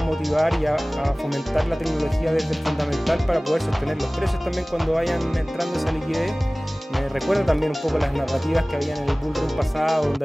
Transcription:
Already playing: analog synth bass F2, violin section A#3 A#4 D5 G#5, electric grand piano C4 D4 F4 G#4
0.12 clean electric guitar A#4, shaker
0.24 open hi-hat, shaker
0.39 analog synth bass G#1, closed hi-hat, shaker
0.51 analog synth bass G#1, clean electric guitar A#4, kick, clap, closed hi-hat, shaker
0.65 analog synth bass A#1, shaker
0.78 analog synth bass A#1, electric grand piano C4 D4 F4 G#4, clean electric guitar C5, open hi-hat, shaker
0.92 clean electric guitar A#4, closed hi-hat, shaker
1.05 analog synth bass D#1, electric grand piano A#3 F4 G4 D5, clean electric guitar D#4, violin section G5, kick, closed hi-hat, shaker
1.19 clean electric guitar D#4, shaker
1.32 clean electric guitar A#4, open hi-hat, shaker
1.45 analog synth bass G1, electric grand piano A#3 F4 G4 D5, closed hi-hat, shaker
1.58 kick, clap, closed hi-hat, shaker
1.73 clean electric guitar D#4, shaker
1.85 analog synth bass A#1, clean electric guitar F4, open hi-hat, shaker
2.00 clean electric guitar D#4, closed hi-hat, shaker
2.12 clean electric guitar D#4, kick, closed hi-hat, shaker
2.26 analog synth bass D#2, clean electric guitar D#4, shaker
2.39 snare, open hi-hat, shaker
2.53 snare, closed hi-hat, shaker
2.66 clean electric guitar D#4, snare, clap, closed hi-hat, shaker
2.80 snare, shaker
2.92 analog synth bass A#1, electric grand piano A#3 D4 F4 G4, clean electric guitar F4, open hi-hat, shaker
3.06 analog synth bass D#1, clean electric guitar D#4, snare, closed hi-hat, shaker
3.19 electric grand piano G#3 C4 D#4 G4, violin section F4 C5 D#6, clean electric guitar F4, kick, closed hi-hat, shaker
3.34 clean electric guitar F4, shaker
3.46 clean electric guitar C5, open hi-hat, shaker
3.59 analog synth bass G#1, electric grand piano G#3 C4 D#4 G4, closed hi-hat, shaker
3.73 kick, clap, closed hi-hat, shaker
3.87 clean electric guitar F4, shaker
4.00 analog synth bass C2, clean electric guitar G4, open hi-hat, shaker
4.14 clean electric guitar F4, closed hi-hat, shaker
4.26 clean electric guitar F4, kick, clap, closed hi-hat, shaker
4.41 clean electric guitar F4, shaker
4.53 open hi-hat, shaker
4.67 analog synth bass D#1, closed hi-hat, shaker
4.80 analog synth bass D#1, clean electric guitar F4, kick, clap, closed hi-hat, shaker
4.94 analog synth bass F1, shaker
5.06 analog synth bass C2, electric grand piano A#3 D4 D#4 G4, violin section C4 A#5, clean electric guitar D4, open hi-hat, shaker
5.21 clean electric guitar C4, closed hi-hat, shaker
5.33 analog synth bass C2, electric grand piano D#3 A#3 D4 G4, clean electric guitar C4, kick, closed hi-hat, shaker
5.48 clean electric guitar C4, shaker
5.60 clean electric guitar G4, open hi-hat, shaker
5.74 analog synth bass D#2, electric grand piano D#3 A#3 D4 G4, closed hi-hat, shaker
5.87 kick, clap, closed hi-hat, shaker
6.01 clean electric guitar C4, shaker
6.14 analog synth bass G1, clean electric guitar D4, open hi-hat, shaker
6.28 clean electric guitar C4, closed hi-hat, shaker
6.41 clean electric guitar C4, kick, closed hi-hat, shaker
6.55 clean electric guitar C4, shaker
6.67 open hi-hat, shaker
6.81 closed hi-hat, shaker
6.94 clean electric guitar C4, kick, clap, closed hi-hat, shaker
7.08 analog synth bass G1, shaker
7.21 analog synth bass C2, electric grand piano A#3 D4 D#4 G4, clean electric guitar D4, open hi-hat, shaker
7.35 analog synth bass C2, clean electric guitar C4, closed hi-hat, shaker
7.48 analog synth bass A#1, violin section A#3 A#4 D5 G#5, electric grand piano C4 D4 F4 G#4, clean electric guitar A#4, kick, closed hi-hat, shaker
7.62 clean electric guitar A#4, shaker
7.74 clean electric guitar F5, open hi-hat, shaker
7.88 analog synth bass D2, electric grand piano C4 D4 F4 G#4, closed hi-hat, shaker
8.01 kick, clap, closed hi-hat, shaker
8.15 clean electric guitar A#4, shaker
8.28 analog synth bass F2, clean electric guitar C5, open hi-hat, shaker
8.42 clean electric guitar A#4, closed hi-hat, shaker
8.55 clean electric guitar A#4, kick, clap, closed hi-hat, shaker
8.69 clean electric guitar A#4, shaker
8.81 open hi-hat, shaker
8.95 analog synth bass G#1, closed hi-hat, shaker
9.08 analog synth bass G#1, clean electric guitar A#4, kick, clap, closed hi-hat, shaker
9.22 analog synth bass A#1, shaker
9.35 analog synth bass A#1, electric grand piano C4 D4 F4 G#4, clean electric guitar C5, open hi-hat, shaker
9.49 clean electric guitar A#4, closed hi-hat, shaker
9.61 analog synth bass D#1, electric grand piano A#3 F4 G4 D5, clean electric guitar D#4, violin section D5 G5, kick, closed hi-hat, shaker
9.76 clean electric guitar D#4, shaker
9.88 clean electric guitar A#4, open hi-hat, shaker
10.02 analog synth bass G1, electric grand piano A#3 F4 G4 D5, closed hi-hat, shaker

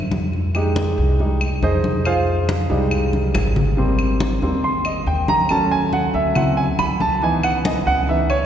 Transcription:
Already playing: upright bass F2
0.11 high conga
0.33 high conga
0.55 grand piano G#3 D#4 G4, high conga, claves
0.76 high conga
0.98 upright bass C2
1.19 grand piano G3 G#3 D#4, high conga
1.41 high conga, claves
1.62 upright bass F2, grand piano D#4 G#4 C5 D#5, high conga
1.84 high conga
2.05 grand piano F4 G#4 C5 F5, high conga, claves
2.27 high conga
2.49 high conga
2.70 upright bass C2, grand piano G3 G#3 D#4, high conga
2.91 high conga, claves
3.13 high conga
3.34 upright bass G#1, high conga, claves
3.56 low conga
3.77 grand piano G3 A#3 C4, high conga
3.99 high conga, claves
4.20 high conga
4.42 upright bass D#2, grand piano G3 A#3 C4, high conga
4.64 grand piano C6, high conga
4.85 grand piano D#5, high conga, claves
5.06 upright bass D#2, grand piano G5, high conga
5.28 grand piano A#5, high conga
5.49 grand piano F#3 A3 C#4 A5, high conga, claves
5.71 grand piano G#5, high conga
5.93 grand piano F#5, high conga
6.14 upright bass D2, grand piano E5
6.35 grand piano F#3 C4 E4 F#5, high conga, low conga, claves
6.57 grand piano G#5, high conga
6.79 upright bass C#2, grand piano B5, high conga, claves
7.00 grand piano A5, high conga
7.22 grand piano E3 B3 D#4 G#5, high conga
7.43 grand piano F#5, high conga, claves
7.65 grand piano D#5, high conga
7.86 upright bass C#2, grand piano F#5, high conga
8.08 grand piano E3 B3 D#4 E5, high conga
8.30 grand piano C#5, high conga, claves

